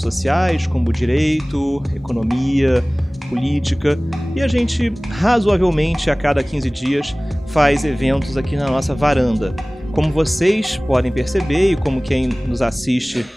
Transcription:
Already playing: detuned saw bass E2, synth keys C#3
0.03 synth keys F#3, kick, shaker
0.23 synth keys C4, shaker
0.49 finger snap, low woodblock, shaker
0.72 detuned saw bass D#2
0.86 kick
0.94 synth keys C#3, finger snap, shaker
1.17 kick
1.32 shaker
1.40 detuned saw bass G#1, finger snap, shaker
1.55 kick
1.63 detuned saw bass C#2
1.85 detuned saw bass C#2, ambient pad G#3 E4 C#5, kick, shaker
2.08 synth keys C3, shaker
2.23 kick
2.31 finger snap, low woodblock, shaker
2.54 detuned saw bass D#2
2.68 kick
2.76 finger snap, shaker
2.99 kick
3.14 shaker
3.22 finger snap, shaker
3.37 low woodblock
3.44 detuned saw bass E2
3.66 ambient pad D#5, kick, shaker
3.90 shaker
4.13 finger snap, low woodblock, shaker
4.35 detuned saw bass D#2, synth keys C3
4.50 kick, shaker
4.58 finger snap, shaker
4.81 kick
4.96 shaker
5.04 detuned saw bass G#1, finger snap, shaker
5.18 kick
5.26 detuned saw bass C#2
5.48 detuned saw bass F#1, ambient pad A3 F#4 E5, synth texture C4 C5, kick, shaker
5.72 shaker
5.86 kick
5.95 finger snap, low woodblock, shaker
6.17 detuned saw bass G#1
6.32 kick
6.40 finger snap, shaker
6.63 kick
6.78 shaker
6.85 finger snap, shaker
7.01 low woodblock
7.08 detuned saw bass A1
7.31 ambient pad F#5, kick, shaker
7.54 shaker
7.76 finger snap, low woodblock, shaker
7.99 detuned saw bass G#1, synth keys E3
8.14 kick
8.22 finger snap, shaker
8.44 kick
8.59 shaker
8.67 detuned saw bass C#2, finger snap, shaker
8.82 kick
8.90 detuned saw bass F#1
9.12 detuned saw bass G#1, ambient pad G#3 C5, kick, shaker
9.35 synth keys D#3, shaker
9.50 kick
9.58 finger snap, low woodblock, shaker
9.81 detuned saw bass G#1
9.96 kick
10.04 finger snap, shaker
10.26 kick
10.41 shaker
10.49 finger snap, shaker
10.64 low woodblock
10.72 detuned saw bass C2
10.94 kick, shaker
11.17 shaker
11.40 finger snap, low woodblock, shaker
11.55 low woodblock
11.63 detuned saw bass G#1
11.77 kick
11.86 finger snap, shaker
12.08 detuned saw bass F#1, kick
12.23 shaker
12.31 finger snap, shaker
12.46 kick
12.68 shaker
12.76 ambient pad G#3 E4 C#5, synth texture G#3 G#4
12.99 synth keys C#3

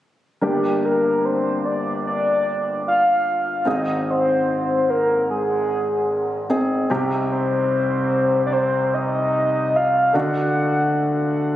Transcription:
0.41 grand piano G1 G2 A#3 D4 G4, soft synth lead G4
0.85 soft synth lead A#4
1.25 soft synth lead C5
1.65 soft synth lead D5
2.07 soft synth lead D5
2.88 soft synth lead F5
3.65 grand piano G#1 G#2 C4 D#4 G#4, soft synth lead D#5
4.11 soft synth lead C5
4.90 soft synth lead A#4
5.30 soft synth lead G#4
6.50 grand piano C4 D#4 G#4
6.90 grand piano C2 C3 C4 D#4 G4
7.32 soft synth lead C5
8.46 soft synth lead D5
8.53 soft synth lead C5
8.94 soft synth lead D#5
9.76 soft synth lead F5
10.13 grand piano D2 D3 A3 D4 F#4, soft synth lead F#5

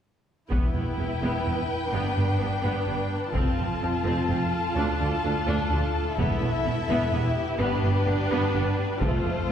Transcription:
0.50 double bass section E1, cello section E2, viola section B3 E4, violin section B4 G5, taiko
0.74 double bass section E1, cello section E2, viola section B3
0.98 double bass section E1, cello section E2, viola section B3
1.21 double bass section E1, cello section E2, viola section B3
1.45 double bass section E1, cello section E2, viola section B3
1.92 double bass section G1, cello section G2, viola section B3 D4
2.16 double bass section G1, cello section G2, viola section B3
2.39 double bass section G1, cello section G2, viola section B3
2.63 double bass section G1, cello section G2, viola section B3
2.87 double bass section G1, cello section G2, viola section B3
3.34 double bass section F1, cello section F2, viola section C4 F4, violin section A4 A5, taiko
3.58 double bass section F1, cello section F2, viola section C4
3.82 double bass section F1, cello section F2, viola section C4
4.04 double bass section F1, cello section F2, viola section C4
4.28 double bass section F1, cello section F2, viola section C4
4.75 double bass section D2, cello section D2, viola section D4
5.00 double bass section D2, cello section D2, viola section D4
5.23 double bass section D2, cello section D2, viola section D4
5.46 double bass section D2, cello section D2, viola section D4
5.70 double bass section D2, cello section D2, viola section D4
6.18 double bass section E1, cello section E2, viola section B3 E4, violin section E5, taiko
6.41 double bass section E1, cello section E2, viola section B3
6.65 double bass section E1, cello section E2, viola section B3
6.88 double bass section E1, cello section E2, viola section B3
7.12 double bass section E1, cello section E2, viola section B3, violin section G4
7.59 double bass section G1, cello section G2, viola section B3 D4, violin section B4
7.83 double bass section G1, cello section G2, viola section B3
8.06 double bass section G1, cello section G2, viola section B3
8.30 double bass section G1, cello section G2, viola section B3
8.54 double bass section G1, cello section G2, viola section B3
9.01 double bass section F1, cello section F2, viola section A3 F4, violin section A4 C5, taiko
9.25 double bass section F1, cello section F2, viola section A3
9.48 viola section A3

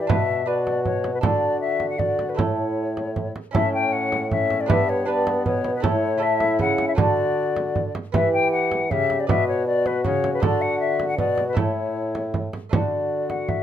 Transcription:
Already playing: trombone G4
0.01 flute D5
0.07 bassoon B2, lute B2 D4 B4, trombone F#4, flute E5, frame drum
0.46 lute D4 B4, trombone F#4, flute D5
0.67 frame drum
0.85 flute C#5, frame drum
1.04 frame drum
1.14 flute B4
1.21 bassoon D3, lute D3 D4 A4, trombone F#4, flute D5, frame drum
1.61 flute E5
1.80 frame drum
1.90 flute F#5
1.99 trombone F#4, flute D5, frame drum
2.19 frame drum
2.29 flute B4
2.35 bassoon A2, lute A2 A3 E4 A4
2.39 trombone E4, flute C#5, frame drum
2.97 frame drum
3.16 frame drum
3.36 frame drum
3.51 bassoon A2, lute A2 C#4 E4 A4, trombone C#4, flute E5, frame drum
3.74 flute G5
3.93 flute F#5
4.12 frame drum
4.31 trombone C#4, flute E5, frame drum
4.50 frame drum
4.61 flute D5
4.66 bassoon G2, lute G2 D4 G4 B4, trombone B3, flute E5, frame drum
4.89 flute C#5
5.06 trombone B3, lute D4 G4 B4, flute D5
5.27 frame drum
5.46 bassoon B2, lute B2, flute C#5, frame drum
5.64 frame drum
5.76 flute B4
5.80 bassoon A2, lute A2 A3 E4 A4, trombone E4, frame drum
5.85 flute C#5
6.18 lute A3 E4 A4, trombone E4
6.23 flute E5
6.40 frame drum
6.59 lute C#3, bassoon C#3, flute F#5, frame drum
6.78 frame drum
6.88 flute E5
6.95 bassoon D3, lute D3 A3 D4 F#4, trombone F#4, flute D5, frame drum
7.56 frame drum
7.76 frame drum
7.95 frame drum
8.12 bassoon E3, lute E3 B3 B4, trombone G4, flute E5, frame drum
8.33 flute G5
8.52 flute F#5
8.72 frame drum
8.91 bassoon C#3, lute C#3, trombone G4, flute E5, frame drum
9.10 frame drum
9.20 flute D5
9.27 bassoon B2, lute B2 B4 D5, trombone F#4, flute E5, frame drum
9.48 flute C#5
9.67 trombone F#4, flute D5
9.86 flute B4, frame drum
10.05 bassoon C#3, lute C#3, flute C#5, frame drum
10.24 frame drum
10.34 flute B4
10.40 bassoon D3, lute D3 D4 A4, trombone F#4, flute D5, frame drum
10.62 flute F#5
10.80 flute E5
11.00 frame drum
11.08 flute F#5
11.18 bassoon B2, lute B2, trombone F#4, flute D5, frame drum
11.38 frame drum
11.49 flute B4
11.53 bassoon A2, lute A3 E4 A4, frame drum
11.57 lute A2, trombone E4, flute C#5
12.15 frame drum
12.34 frame drum
12.53 frame drum
12.69 lute D3 A3 D4 F#4, bassoon D3, trombone F#4, flute D5, frame drum
13.30 flute F#5, frame drum
13.49 flute E5, frame drum

